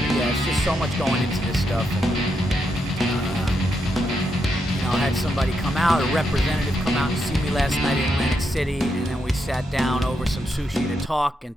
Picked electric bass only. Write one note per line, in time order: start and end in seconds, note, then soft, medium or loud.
0.00 0.21 D2 loud
0.24 0.45 C#2 loud
0.48 0.58 D2 medium
0.58 0.69 F#1 medium
0.72 0.82 F#1 medium
0.83 0.94 F#1 medium
0.97 1.07 F#1 medium
1.07 1.18 B1 medium
1.20 1.30 F#1 medium
1.33 1.42 F#1 medium
1.43 1.53 F#1 medium
1.54 1.65 F#1 medium
1.69 1.78 F#1 medium
1.78 1.89 F#1 medium
1.90 2.00 F#1 medium
2.01 2.13 F#1 medium
2.13 2.25 G1 loud
2.26 2.38 F#1 medium
2.38 2.50 F#1 medium
2.51 2.63 F#1 loud
2.64 2.75 F#1 medium
2.76 2.86 F#1 medium
2.87 2.98 F#1 medium
2.99 3.10 B1 medium
3.12 3.23 F#1 medium
3.24 3.34 F#1 medium
3.34 3.46 F#1 medium
3.47 3.59 F#1 medium
3.60 3.70 F#1 medium
3.71 3.83 F#1 medium
3.84 3.95 F#1 medium
3.97 4.08 F#1 medium
4.09 4.19 G1 medium
4.20 4.31 F#1 medium
4.33 4.43 F#1 medium
4.44 4.55 F#1 loud
4.55 4.67 F#1 medium
4.69 4.80 F#1 medium
4.81 4.92 F#1 medium
4.93 5.04 B1 medium
5.05 5.15 F#1 medium
5.16 5.27 F#1 medium
5.28 5.40 F#1 medium
5.41 5.52 F#1 medium
5.53 5.64 F#1 medium
5.65 5.76 F#1 medium
5.77 5.89 F#1 medium
5.90 6.00 F#1 medium
6.00 6.12 G1 loud
6.13 6.25 F#1 medium
6.26 6.37 F#1 medium
6.38 6.49 F#1 medium
6.50 6.61 F#1 medium
6.63 6.74 F#1 medium
6.75 6.86 F#1 medium
6.87 6.98 B1 medium
7.00 7.11 F#1 medium
7.11 7.22 F#1 medium
7.23 7.34 F#1 medium
7.35 7.46 F#1 medium
7.47 7.59 F#1 medium
7.59 7.68 F#1 medium
7.69 7.93 D2 loud
7.94 8.18 C#2 medium
8.20 8.31 D2 medium
8.32 8.53 F#1 medium
8.56 8.77 F#1 medium
8.80 9.01 F#2 medium
9.05 9.26 F#1 medium
9.29 9.50 F#1 medium
9.53 9.74 F#1 medium
9.77 9.98 F#1 medium
10.02 10.23 E1 medium
10.27 10.48 F#1 medium
10.50 10.72 F#1 medium
10.74 10.96 F#2 medium
10.98 11.06 F#1 medium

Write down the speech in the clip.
But yeah, it's just so much going into this stuff, and uh, you know, I had somebody come out, a representative come out and see me last night in Atlantic City, and then we sat down over some sushi to talk and